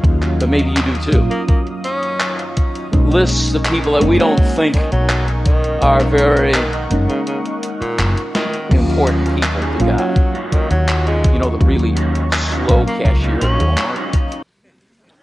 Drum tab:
CC |----------------|----------------|----------------|x---------------|
HH |xxxxxxxxxxxxxxxx|xxxxxxxxxxxxxxxx|xxxxxxxxxxxxxxxx|xxxxxxxxxxxxxxxx|
CP |-x--x-------x---|----x-------x---|-x--x-------x---|----x-------x---|
SD |----------------|----------------|--------------o-|----------------|
BD |o-----o-o-----o-|o-------o-o---o-|----------------|o-------o-o---o-|

CC |----------------|
HH |xxxxxxxxxxxxxxxx|
CP |----x-------x---|
SD |----------------|
BD |o-----o-o-----o-|